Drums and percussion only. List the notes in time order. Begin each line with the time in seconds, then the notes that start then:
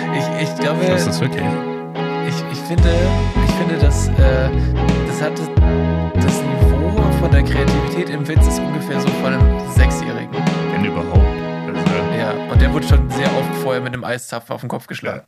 2.78 kick, crash
3.49 snare
3.82 kick
4.18 kick
4.89 snare
5.57 kick
6.28 snare
6.61 kick
7.32 kick
7.68 snare
8.36 kick
9.07 snare
9.40 kick
9.76 kick
10.47 snare
11.15 kick
11.86 snare
12.55 kick
12.90 kick
13.26 snare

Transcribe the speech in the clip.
Ich, ich glaube. Ich das wirklich. Ich, ich finde, ich finde, dass äh, das hat das Niveau von der Kreativität im Witz ist ungefähr so von einem Sechsjährigen. Wenn überhaupt. Also. Ja, und der wurde schon sehr oft vorher mit einem Eiszapfen auf den Kopf geschlagen.